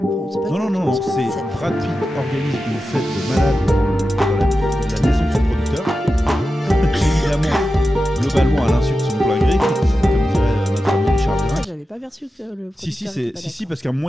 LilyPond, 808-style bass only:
\new Staff \with { instrumentName = "808-style bass" } { \clef bass \time 4/4 \key g \minor \tempo 4 = 144 r1 | r1 | g,,8 g,16 g,4.~ g,16 g,,4. | d,8. d,4 r8. d,8. d8. |
g,,8 g,16 g,,4 d,16. g,,16. g,,4 bes,16 g,,16 | c,8 d,16 c4 r8. c,8 r8 c,8 | g,,8 g,16 g,4.~ g,16 g,,4. | }